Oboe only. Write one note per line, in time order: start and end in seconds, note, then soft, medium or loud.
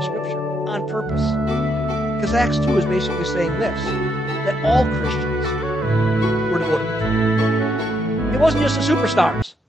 0.00 0.65 D5 soft
0.88 1.11 F#5 soft
1.09 2.26 E5 medium
2.27 2.88 D5 medium
2.87 3.49 B4 medium
3.48 4.67 A4 medium
4.65 5.46 B4 medium
5.44 5.64 A4 medium
5.63 5.84 C#5 medium
5.82 7.00 B4 medium
7.01 7.58 A4 medium
7.59 7.97 F#4 medium
8.18 9.34 E4 medium
9.33 9.42 F#4 medium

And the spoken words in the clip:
Scripture on purpose. Because Acts 2 is basically saying this that all Christians were devoted to prayer. It wasn't just the superstars,